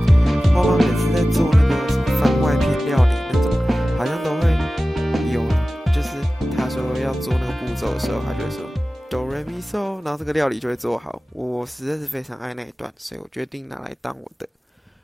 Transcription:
Already playing: A#1 D6
0.07 D4 A4 F5 C6, muted clean electric guitar stroke, kick, closed hi-hat
0.26 D2, snare, closed hi-hat
0.44 A1, kick, closed hi-hat
0.62 A1 F3 A3 C4 D4 A4, closed hi-hat
0.79 D4 F4 A4 C5, snare, closed hi-hat
0.99 closed hi-hat
1.17 closed hi-hat
1.34 F3 A3 C4 D4 A4, muted clean electric guitar stroke, closed hi-hat
1.52 C2 A#3 A#4 C6, muted clean electric guitar stroke, kick, closed hi-hat
1.70 D4 D#4 A#4 C5, closed hi-hat
1.89 C2, closed hi-hat
2.06 C2 C4 D4 D#4 A#4 C5, closed hi-hat
2.24 D#3 A#3 C4 G4 D5, snare, closed hi-hat
2.43 closed hi-hat
2.61 G1 D4 D#4 A#4 C5, closed hi-hat
2.79 closed hi-hat
2.97 F4 D5 A5, muted clean electric guitar stroke, kick, closed hi-hat
3.16 closed hi-hat
3.33 F3 A#3 C4 D4 A4, kick, closed hi-hat
3.51 A#1, closed hi-hat
3.69 D4 A4 A#4 C5, snare, closed hi-hat
3.88 closed hi-hat
4.05 D#4 G4 A#4 D5 G5 D6, closed hi-hat
4.25 closed hi-hat
4.42 D#2 F4, kick, closed hi-hat
4.59 D#4 G4 A#4 D#5, closed hi-hat
4.77 D#2 G4, closed hi-hat
4.95 D#2 D#4 G4 A#4 D5, closed hi-hat
5.13 F3 A#3 D4 D#4 G4, snare, closed hi-hat
5.32 closed hi-hat
5.49 A#1 D#4 G4 A#4 D5, kick, closed hi-hat
5.68 closed hi-hat
5.86 F4 C5 F5 A5, muted clean electric guitar stroke, kick, closed hi-hat
6.05 snare, closed hi-hat
6.23 kick, closed hi-hat
6.40 D2 F3 A3 C4 D4 A4, closed hi-hat
6.58 C4 D4 F4 A4 C5, snare, closed hi-hat
6.77 closed hi-hat
6.95 closed hi-hat
7.12 F3 A3 C4 D4 A4, muted clean electric guitar stroke, closed hi-hat
7.31 C2 F4 C5 A#5, muted clean electric guitar stroke, kick, closed hi-hat
7.49 D4 D#4 A#4 C5, closed hi-hat
7.67 C2, closed hi-hat
7.85 C2 D4 D#4 A#4 C5, closed hi-hat
8.03 D#3 A#3 C4 D4 G4 D5, snare, closed hi-hat
8.21 closed hi-hat
8.38 G1 D4 D#4 A#4 C5, closed hi-hat
8.58 closed hi-hat
8.75 C4 A#4 D5 A5 C6, muted clean electric guitar stroke, kick, closed hi-hat
8.95 closed hi-hat
9.11 F3 A#3 C4 D4 A4, kick, closed hi-hat
9.30 A#1, closed hi-hat
9.47 A#3 D4 A4 A#4 C5, snare, closed hi-hat
9.67 closed hi-hat
9.83 D#4 G4 A#4 D5 G5 D6, closed hi-hat
10.03 closed hi-hat
10.20 D#2 A#3, kick, closed hi-hat
10.38 D#4 G4 A#4 D5, closed hi-hat
10.56 D#2, closed hi-hat
10.74 D#2 C4 D#4 G4 A#4 D5, closed hi-hat
10.92 F3 A#3 D4 D#4 G4, snare, closed hi-hat
11.11 closed hi-hat
11.28 A#1 A#3 D#4 G4 A#4 D5, kick, closed hi-hat
11.47 closed hi-hat
11.64 D4 C5 F5 A5, muted clean electric guitar stroke, kick, closed hi-hat
11.83 snare, closed hi-hat
12.01 kick, closed hi-hat
12.19 F3 A3 C4 D4 A4, closed hi-hat
12.36 F4 A4 C5 D5, snare, closed hi-hat
12.56 closed hi-hat
12.73 D2, closed hi-hat
12.91 F3 A3 C4 D4 A4, muted clean electric guitar stroke, closed hi-hat

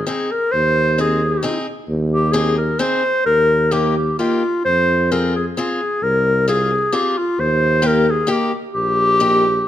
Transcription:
0.07 C4 D#4 G#4
0.31 A#4
0.52 D#2 C5
0.98 C4 D#4 G#4
1.43 C4 D#4 G#4
1.89 D#2
2.12 G4
2.32 C4 D#4 G#4
2.58 A#4
2.79 C4 D#4 G#4 C5
3.26 D#2 A#4
3.71 A#3 D#4 G4
3.97 G4
4.18 A#3 D#4 F4 G4
4.65 F2 C5
5.11 C4 F4 G#4 A#4
5.36 G#4
5.57 C4 F4 G#4
6.02 C2 A#4
6.48 C4 F4 G#4
6.92 C4 F4 G4 G#4
7.18 F4
7.39 D#2 C5
7.82 A#3 D#4 G4
7.87 A#4
8.10 G#4
8.27 A#3 D#4 G4
8.32 G4
8.74 A#1 G4
9.20 A#3 D#4 G4

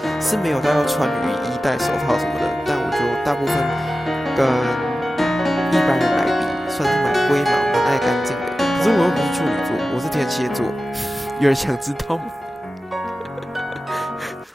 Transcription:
0.03 D#1 D#2 D#4
0.25 A4 C5 F5
0.45 A4 C5 F5
0.64 D4 A4 C5 F5
0.84 C4 A4 C5 F5
1.03 A#3 A4 C5 F5
1.22 C4 A4 C5 F5
1.44 A4 C5 F5
1.63 A4 C5 F5
1.80 D2 F4
2.01 A#4 F5
2.09 D#4
2.21 A#4 F5
2.38 F4 A#4 F5
2.58 A#4 F5
2.66 F#4
2.77 A#4 F5
2.92 G#4 A#4 F5
3.12 A#4 F5
3.30 A#4 F5
3.47 D#1 D#2 F4
3.68 A#4 F#5
3.87 A#4 F#5
4.06 D#4 A#4 F#5
4.25 C#4 A#4 F#5
4.45 B3 A#4 F#5
4.63 A#3 A#4 F#5
4.82 A#4 F#5
5.02 A#4 F#5
5.18 A#1 D#4
5.39 F#4 C#5 F#5
5.45 C#4
5.57 F#4 C#5 F#5
5.73 D#4 F#4 C#5 F#5
5.94 F#4 C#5 F#5
6.01 F4
6.11 F#4 C#5 F#5
6.27 F#4 C#5 F#5
6.48 F#4 C#5 F#5
6.66 F#4 C#5 F#5
6.84 B1 G#4
7.06 F#4 D5 F#5
7.14 F#4
7.28 F#4 D5 F#5
7.46 F#4 G#4 D5 F#5
7.65 F#4 D5 F#5
7.74 A#4
7.85 F#4 D5 F#5
8.02 B3 F#4 D5 F#5
8.23 F#4 D5 F#5
8.41 F#4 D5 F#5
8.59 A#1 C#4
8.80 A#4 C#5 F#5
8.87 B3
8.99 A#4 C#5 F#5
9.16 C#4 A#4 C#5 F#5
9.39 A#4 C#5 F#5
9.46 D#4
9.58 A#4 C#5 F#5
9.79 B1 C#4
10.03 G#4 D#5 G#5
10.14 B3
10.27 G#4 D#5 G#5
10.49 C#2 G#3
10.77 G#4 F5 G#5
11.02 G#4 F5 G#5
11.26 G#4 F5 G#5
11.50 G#4 F5 G#5
11.72 G#4 F5 G#5
11.95 G#4 F5 G#5
12.18 G#4 F5 G#5
12.41 G#4 F5 G#5
12.63 F#2
12.82 F#4
12.91 C#5 A#5 C#6
13.04 A#3
13.25 C#3
13.47 A#3
13.55 F#5 F#6
13.68 C#3
13.87 F#4 D#5 A#5 D#6
14.10 A#3
14.30 F#4

